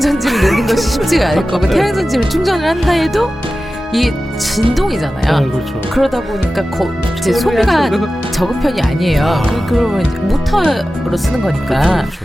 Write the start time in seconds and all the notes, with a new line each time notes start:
Already playing: B1 F#3 B3 D#4 F#4 B4
0.02 C#5
0.10 B2 F#3 B3 D#4 F#4, closed hi-hat, shaker
0.21 B4
0.27 shaker
0.41 C#2 C#3 E3 A3 B3 C#4 E4 A4 B4, kick, closed hi-hat, shaker
0.56 shaker
0.70 A3 B3 C#4 E4 A4 B4, closed hi-hat, shaker
0.87 kick, shaker
1.01 B1 B2 D#3 F#3 A3 B3 D#4 F#4 A4 B4, snare, shaker
1.17 kick, shaker
1.26 D#5
1.31 A3 D#4 F#4 C#5, mid tom, shaker
1.48 snare, shaker
1.55 F#5
1.61 C#2 C#3 E3 G#3 C#4 E4 G#4 C#5 D#5 E5, kick, crash, shaker
1.90 C#2 G#3 E4 G#4 C#5 D#6, shaker
2.09 shaker
2.21 C#2 E3 G#3 D#4, kick, snare, ride bell, shaker
2.53 G#3 D#4 G#5, shaker
2.69 shaker
2.82 C#2 C#3 E3 G#3 D#4, kick, ride bell, shaker
3.13 E3 G#3 D#4, shaker
3.29 shaker
3.42 E3 G#3 D#4 G#5, snare, ride bell, shaker
3.73 G#3 D#4, shaker
3.89 snare
4.02 C#2 C#3 E3 G#3 D#4 E4 G#4 C#5 D#5 F#5, kick, ride bell, shaker
4.32 G#3 D#4 G#4 C#5 D#5, shaker
4.48 shaker
4.62 C#2 E3 G#3 D#4, kick, snare, ride bell, shaker
4.93 G#3 D#4 E5, shaker
5.07 shaker
5.14 C#5
5.21 C#2 C#3 E3 G#3 D#4 D#5, kick, ride bell, shaker
5.53 E3 G#3 D#4, shaker
5.69 shaker
5.82 E3 G#3 D#4 C#5, snare, ride bell, shaker
6.13 G#3 D#4 C#5, shaker
6.42 E2 B2 E3 B3 E4 F#4 B4 E5, kick, ride bell, shaker
6.71 E2 E3 B3 E4 F#4 B4 E5, shaker
6.89 shaker
7.02 E2 E3 B3 E4 F#4, kick, snare, ride bell, shaker
7.33 E3 B3 E4 F#4 G#5, shaker
7.48 shaker
7.62 E2 B2 E3 B3 E4 F#4, kick, ride bell, shaker
7.92 E3 B3 E4 F#4, shaker
8.09 shaker
8.23 E3 B3 E4 F#4 G#5, snare, ride bell, shaker
8.52 E3 B3 E4 F#4, shaker
8.82 E2 B2 E3 B3 E4 F#4 B4 E5 F#5, kick, ride bell, shaker
9.12 E3 B3 E4 F#4 B4 E5, kick, shaker
9.29 shaker
9.43 E2 E3 B3 E4 F#4, kick, snare, ride bell, shaker
9.72 E3 B3 E4 F#4 E5, kick, shaker
9.89 shaker
10.03 E2 B2 E3 B3 E4 F#4 D#5, kick, ride bell, shaker
10.32 E3 B3 E4 F#4, shaker
10.49 shaker
10.62 F#2 E3 B3 E4 F#4 C#5, snare, ride bell, shaker
10.80 E2
10.92 D#2 E3 B3 E4 F#4 C#5, shaker
11.09 C#2, snare, shaker
11.22 C#2 C#3 E3 G#3 C#4 E4 G#4 C#5 D#5 E5, kick, crash, shaker
11.52 C#2 G#3 E4 G#4 C#5 D#6, shaker
11.70 shaker
11.82 C#2 E3 G#3 D#4, kick, snare, ride bell, shaker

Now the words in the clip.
전지를 넣는 것이 쉽지가 않을 거고 태양 전지를 충전을 한다 해도 이 진동이잖아요. 네, 그렇죠. 그러다 보니까 거, 이제 조르야, 소비가 조르. 적은 편이 아니에요. 아. 그, 그러면 이제 모터로 쓰는 거니까. 그렇죠,